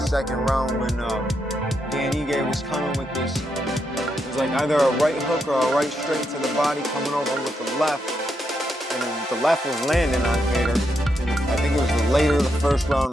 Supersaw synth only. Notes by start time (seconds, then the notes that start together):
0.07 A3 A4 B4 C5
0.27 A3 A4 B4 C5 G5
0.38 A3 A4 B4 C5 A5
0.68 A3 A4 B4 C5 E5
0.79 A3 A4 B4 C5 B5
1.61 A3 A4 B4 C5 G5
1.71 F4 C5 E5 G5 A5
1.92 F4 C5 E5 G5 A5
2.02 F4 C5 E5 G5 C6
2.33 F4 C5 E5 G5 A5
2.43 F4 C5 E5 G5 A5
3.15 F4 C5 E5 G5 C6
3.35 C4 G4 B4 D5 E5
3.56 C4 G4 B4 D5 E5
3.67 C4 G4 B4 D5 G5
3.97 C4 G4 B4 D5 E5
4.08 C4 G4 B4 D5 A5
4.90 C4 G4 B4 D5 E5
5.00 D4 A4
5.20 D4 A4 C5 E5 F5
5.31 D4 A4 C5 E5 F5
5.62 D4 A4 C5 E5 F5
5.72 D4 A4 C5 E5 F5
6.54 D4 A4 C5 E5 F5
6.64 A3 B4 G5
6.85 A3 A4 B4 C5 G5
6.95 A3 A4 B4 C5 A5
7.26 A3 A4 B4 C5 E5
7.36 A3 A4 B4 C5 B5
8.19 A3 A4 B4 C5 G5
8.29 F4 C5 E5 G5 A5
8.49 F4 C5 E5 G5 A5
8.60 F4 C5 E5 G5 C6
8.90 F4 C5 E5 G5 A5
9.01 F4 C5 E5 G5 A5
9.73 F4 C5 E5 G5 C6
9.93 C4 G4 B4 D5 E5
10.14 C4 G4 B4 D5 E5
10.24 C4 G4 B4 D5 G5
10.55 C4 G4 B4 D5 E5
10.66 C4 G4 B4 D5 A5
11.48 C4 G4 B4 D5 E5
11.58 D4 A4 C5 E5 F5
11.78 D4 A4 C5 E5 F5
11.89 D4 A4 C5 E5 F5
12.19 D4 A4 C5 E5 F5
12.30 D4 A4 C5 E5 F5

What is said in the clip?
second round when uh, Dan Ige was coming with this. It was like either a right hook or a right straight to the body, coming over with the left and the left was landing on Kattar. And I think it was the later the first round